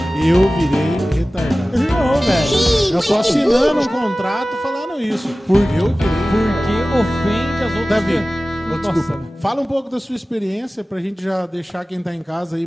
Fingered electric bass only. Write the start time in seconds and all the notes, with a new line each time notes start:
Already playing: E2
0.21 E2
0.34 C2
0.60 C2
0.73 G2
0.98 G2
1.11 B1
1.37 B1
1.49 F#2
1.75 F#2
1.89 D#2
2.15 D#2
2.27 A1
2.53 D#2
2.66 E1
5.54 F1
5.85 D#2
6.01 E1